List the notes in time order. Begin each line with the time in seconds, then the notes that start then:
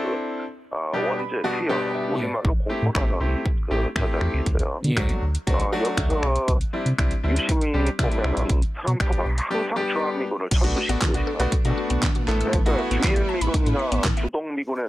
Already playing: C4 D4 E4 A4
0.93 B2 G3 B3 D4 G4
1.19 B5
1.44 B2 G3 B3 D4 F#4 A5
1.69 B2 G3 B3 D4 G4 G5
1.95 E5
2.20 D5
2.45 A1, kick
2.69 A3 C4 E4 G4
2.82 A2
2.95 A1 A3 C4 E4 G4, finger snap, kick
3.20 C2 A3 C4 E4 G4
3.46 kick
3.71 A1 A3 C4 E4 G4
3.96 A2 A3 C4 E4 G4, finger snap, kick
4.21 E2, finger snap
4.34 C#2
4.46 D2, kick, closed hi-hat
4.59 closed hi-hat
4.84 D3, closed hi-hat
4.97 D2 F#3 A3 D4 F#4, finger snap, kick, closed hi-hat
5.09 closed hi-hat
5.22 D2
5.35 closed hi-hat
5.47 C2 F#3 A3 D4 F#4, kick, closed hi-hat
5.60 closed hi-hat
5.72 F#3 A3 D4 F#4
5.85 closed hi-hat
5.97 D2 E5, finger snap, kick, closed hi-hat
6.10 closed hi-hat
6.23 B1, finger snap
6.36 closed hi-hat
6.48 C2, kick, closed hi-hat
6.61 closed hi-hat
6.73 G3 C4 D4 E4
6.86 C3, closed hi-hat
6.98 C2 G3 C4 D4 E4, finger snap, kick, closed hi-hat
7.11 closed hi-hat
7.24 D2 G3 C4 D4 E4
7.36 closed hi-hat
7.49 kick, closed hi-hat
7.61 closed hi-hat
7.74 C2 G3 C4 D4 G4
7.87 closed hi-hat
7.99 C3 G3 C4 D4 E4, finger snap, kick, closed hi-hat
8.12 closed hi-hat
8.24 C2, finger snap
8.37 A#1, closed hi-hat
8.49 B1, kick, closed hi-hat
8.62 closed hi-hat
8.87 B2, closed hi-hat
9.00 B1 G3 B3 D4 G4, finger snap, kick, closed hi-hat
9.13 closed hi-hat
9.25 B1
9.38 closed hi-hat
9.50 G3 B3 D4 G4
9.76 G3 B3 D4 G4
10.51 B1 F#3 A3 B3 D4 F#4, kick, closed hi-hat, crash
10.64 A3 B3 D4 F#4, closed hi-hat
10.77 F#4
10.89 A1 A3 B3 D4 F#4, closed hi-hat
11.02 kick, snare, clap, closed hi-hat
11.14 B1 A3 B3 D4 F#4, closed hi-hat
11.27 A4
11.39 B1 A3 B3 D4 F#4 B4, closed hi-hat
11.52 B2, kick, closed hi-hat
11.65 B2 A3 B3 D4 F#4, closed hi-hat
11.78 F#4
11.90 B1 B3, closed hi-hat
12.02 D4, kick, snare, clap, closed hi-hat
12.15 F#4, closed hi-hat
12.28 A1 A3 B3 E4 A4 E5, clap
12.41 E6, closed hi-hat
12.53 A1 E3, kick, closed hi-hat
12.65 A3 B3 E4 F#4, closed hi-hat
12.79 E5
12.91 A1 B3, closed hi-hat
13.04 kick, snare, clap, closed hi-hat
13.16 A1 E5, closed hi-hat
13.29 A5
13.41 A1 B5, closed hi-hat
13.54 A2, kick, closed hi-hat
13.66 A2 E4, closed hi-hat
13.79 E5
13.92 A1 B3, closed hi-hat
14.04 A2 E4, kick, snare, clap, closed hi-hat
14.17 E5, closed hi-hat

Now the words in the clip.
그 어, 원제 휘어 우리말로 공포라는 그 저작이 있어요. 예. 어, 여기서 유심히 보면은 트럼프가 항상 주한미군을 철수시키고 싶어 합니다. 음흠. 그러니까 주일미군이나 주동미군에